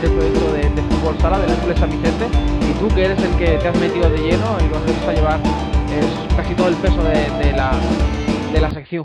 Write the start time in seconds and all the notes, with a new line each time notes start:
Already playing: G4
0.05 G1 G2 D3 F3 B3 F4 G4 D5 G5 B5, kick, ride
0.19 F3 B3 F4 G4 D5 G5 B5, snare, ride
0.33 B1 G2 D3 E3 F3 B3 F4 G4 D5 G5 B5, snare, ride
0.47 F3 B3 F4 G4 D5 G5 B5, ride
0.61 D2 G2 D3 F3 B3 F4 G4 D5 G5 B5, kick, ride
0.76 E2 F3 B3 F4 G4 D5 G5 B5, ride
0.90 D2 G2 D3 E3 F3 B3 F4 G4 D5 G5 B5, snare, ride
1.04 F3 B3 F4 G4 D5 G5 B5, ride
1.19 G1 G2 D3 F3 B3 F4 G4 D5 G5 B5, kick, ride
1.32 F3 B3 F4 G4 D5 G5 B5, snare, ride
1.47 B1 G2 D3 E3 F3 B3 F4 G4 D5 F5 G5 B5, snare, ride
1.61 F3 B3 F4 G4 D5 G5 B5, ride
1.75 D2 G2 D3 F3 B3 F4 G4 D5 F5 G5 B5, kick, ride
1.89 E2 F3 B3 F4 G4 D5 G5 B5, ride
2.04 D2 G2 D3 E3 F3 B3 F4 G4 D5 F5 G5 B5, snare, ride
2.18 F3 B3 F4 G4 D5 G5 B5, snare, ride
2.33 G1 G2 D3 F3 B3 F4 G4 D5 F5 G5 B5, kick, ride
2.47 F3 B3 F4 G4 D5 G5 B5, ride
2.61 B1 G2 D3 E3 F3 B3 F4 G4 D5 G5 B5, snare, ride
2.75 F3 B3 F4 G4 D5 G5 B5, ride
2.89 D2 G2 D3 F3 B3 F4 G4 D5 G5 B5, kick, ride
3.03 E2 F3 B3 F4 G4 D5 G5 B5, ride
3.17 B1 G2 D3 E3 F3 B3 F4 G4 D5 G5 B5, snare, ride
3.31 F3 B3 F4 G4 D5 G5 B5, kick, ride
3.45 C2 C3 G3 A#3 E4 G4 D5 E5 G5 C6, kick, ride
3.59 E4 G4 C5 E5 G5 C6, ride
3.74 E2 C3 G3 A3 A#3 E4 G4 E5 G5 C6, snare, ride
3.88 A#3 E4 G4 A#4 E5 G5 C6, ride
4.02 G2 C3 G3 A#3 E4 G4 A#4 E5 G5 C6, kick, ride
4.16 A2 A#3 E4 G4 E5 G5 C6, ride
4.30 G2 C3 G3 A3 A#3 E4 G4 E5 G5 C6, snare, ride
4.45 A#3 E4 G4 E5 G5 C6, snare, ride
4.59 G1 G2 D3 F3 B3 D4 G4 D5 G5 B5, kick, ride
4.74 F3 B3 D4 G4 D5 G5 B5, snare, ride
4.87 B1 G2 D3 E3 F3 B3 D4 G4 B4 D5 G5 B5, snare, ride
5.02 F3 B3 D4 G4 D5 G5 B5, ride
5.16 D2 G2 D3 F3 B3 D4 G4 D5 G5 B5, kick, ride
5.30 E2 F3 B3 D4 G4 D5 G5 B5, ride
5.44 D2 G2 D3 E3 F3 B3 D4 G4 D5 G5 A5 B5, snare, ride
5.58 F3 B3 D4 G4 D5 G5 B5, ride
5.72 G1 G2 D3 F3 B3 D4 G4 D5 G5 B5, kick, ride
5.86 F3 B3 D4 G4 D5 G5 B5, snare, ride
6.00 B1 G2 D3 E3 F3 B3 D4 G4 D5 G5 B5, snare, ride
6.14 F3 B3 D4 G4 D5 G5 B5, ride
6.29 D2 G2 D3 F3 B3 D4 G4 D5 G5 B5, kick, ride
6.43 E2 F3 B3 D4 G4 D5 G5 B5, ride
6.57 D2 G2 D3 E3 F3 B3 D4 G4 D5 G5 B5, snare, ride
6.72 F3 B3 D4 G4 D5 G5 B5, snare, ride
6.86 G1 G2 D3 F3 B3 D4 G4 D5 G5 B5, kick, ride
7.00 F3 B3 D4 G4 D5 G5 B5, ride
7.05 E5
7.14 B1 G2 D3 E3 F3 B3 D4 G4 D5 G5 B5, snare, ride
7.24 G4 D5 E5
7.29 F3 B3 D4 G5 B5, ride
7.34 E5
7.42 D2 G2 D3 F3 B3 D4 G4 D5 G5 B5, kick, ride
7.53 G4 D5 E5
7.57 E2 F3 B3 D4 G5 B5, ride
7.62 E5
7.71 D2 G2 D3 E3 F3 B3 D4 G4 D5 G5 B5, snare
7.81 E5, snare
7.85 F3 B3 D4 G4 D5 G5 B5
7.90 D5, snare
7.99 D2 D3 F#3 A3 C4 D4 A4 D5 F#5 A5, kick, crash, ride
8.13 C4 D4 A4 D5 F#5 A5, ride
8.27 F#2 D3 F#3 B3 C4 D4 A4 D5 F#5 A5, snare, ride
8.41 C4 D4 A4 D5 F#5 A5, ride
8.55 A2 D3 F#3 A3 C4 D4 A4 D5 F#5 C6, kick, ride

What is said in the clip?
del proyecto de, de fútbol sala del Hércules San Vicente. Y tú, que eres el que te has metido de lleno, el que vas a llevar es casi todo el peso de, de la de la sección